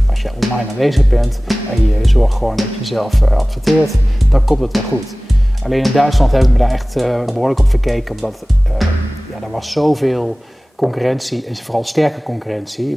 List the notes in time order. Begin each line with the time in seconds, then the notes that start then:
0.16 closed hi-hat
0.43 snare, closed hi-hat
0.70 closed hi-hat
0.96 kick, closed hi-hat
1.24 closed hi-hat
1.50 snare, closed hi-hat
1.77 kick, closed hi-hat
2.05 kick, closed hi-hat
2.31 closed hi-hat
2.59 snare, closed hi-hat
2.86 closed hi-hat
3.13 kick, closed hi-hat
3.40 closed hi-hat
3.67 snare, closed hi-hat
3.94 kick, closed hi-hat
4.21 kick, closed hi-hat
4.48 closed hi-hat
4.75 snare, closed hi-hat
5.03 closed hi-hat
5.30 kick, closed hi-hat
5.57 closed hi-hat
5.85 snare, closed hi-hat
6.13 kick, closed hi-hat
6.41 kick, closed hi-hat
6.70 closed hi-hat
6.99 closed hi-hat
7.28 closed hi-hat
7.58 kick, closed hi-hat
7.89 closed hi-hat
8.18 closed hi-hat
8.49 kick, closed hi-hat
8.81 snare, clap, floor tom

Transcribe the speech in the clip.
Als je online aanwezig bent en je zorgt gewoon dat je zelf eh, adverteert, dan komt het wel goed. Alleen in Duitsland heb ik me daar echt eh, behoorlijk op verkeken, omdat ehm, ja, er was zoveel concurrentie, en vooral sterke concurrentie.